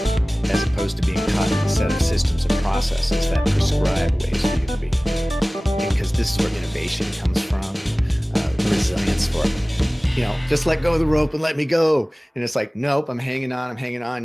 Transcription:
<<
  \new Staff \with { instrumentName = "Tonewheel organ" } { \time 4/4 \key a \dorian \tempo 4 = 123 a16 r8. g'16 r16 e'16 r8 a16 r16 a16 d'16 g16 a16 c'16 | e16 r8. d'16 r16 b16 r8 e8 d'16 r16 g16 d8 | e16 r8. d'16 r16 b16 r8 e8 d'16 r16 g16 g8 | r1 |
r1 | r1 | r1 | }
  \new Staff \with { instrumentName = "Upright bass" } { \clef bass \time 4/4 \key a \dorian a,,2~ a,,8 a,,8 g,,4 | e,,2. g,,4 | e,,2. r4 | a,,2. r4 |
a,,2~ a,,8 e,,4 a,,8 | e,,8 e,,2~ e,,8 r4 | r1 | }
  \new DrumStaff \with { instrumentName = "Drums" } \drummode { \time 4/4 hh16 bd16 hh16 sn16 <hh sn>16 bd16 hh8 <hh bd>16 sn16 <hh sn>32 <hh sn>32 <hh sn>32 <hh sn>32 <hh sn>8 <hh bd>16 sn16 | <hh bd>16 hh16 <hh bd>16 hh16 <hh sn>16 sn16 hho8 hh16 sn16 hh16 bd16 <hh sn>16 bd16 hh16 sn16 | hh16 bd16 hh16 sn16 <hh sn>16 bd16 hh8 <hh bd>16 sn16 hh16 hh16 <hh sn>8 <hh bd>16 sn16 | <hh bd>16 hh16 <hh bd>16 hh16 <hh sn>16 sn16 hho8 hh16 sn16 hh16 bd16 <hh sn>16 bd16 hh16 sn16 |
hh16 bd16 <hh bd>16 hh16 <hh sn>16 bd16 <hh sn>32 <hh sn>32 <hh sn>32 <hh sn>32 <hh bd>16 sn16 <hh sn>16 sn16 hho16 <hh sn>16 sn16 hho16 | <bd sn>8 <cymc bd>8 r4 r4 r4 | r4 r4 r4 r4 | }
>>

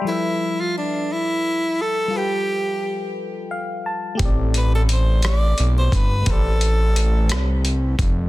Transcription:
<<
  \new Staff \with { instrumentName = "FM electric piano" } { \time 6/8 \key a \minor \tempo 4. = 58 << { <d'' g''>16 r2 r8. | r2 f''8 a''8 | r2. | r2. | } \\ { <f g a' b' e''>2. | <g f' a' b' g''>2. | <a c' g' a' d''>2. | <a g' b' c'' d''>2. | } >> }
  \new Staff \with { instrumentName = "Tenor saxophone" } { \time 6/8 \key a \minor e'8. f'16 d'8 e'4 a'8 | g'4. r4. | r8 b'16 a'16 c''8 d''8. c''16 b'8 | a'2 r4 | }
  \new Staff \with { instrumentName = "Analog synth bass" } { \clef bass \time 6/8 \key a \minor r2. | r2. | a,,2 b,,8 g,,8 | a,,4. c,4 f,,8 | }
  \new DrumStaff \with { instrumentName = "Drums" } \drummode { \time 6/8 r4. r4. | r4. r4. | <hh bd>8 hh8 hh8 <hh ss>8 hh8 <hh bd>8 | <hh bd>8 hh8 hh8 <hh ss>8 hh8 <hh bd>8 | }
>>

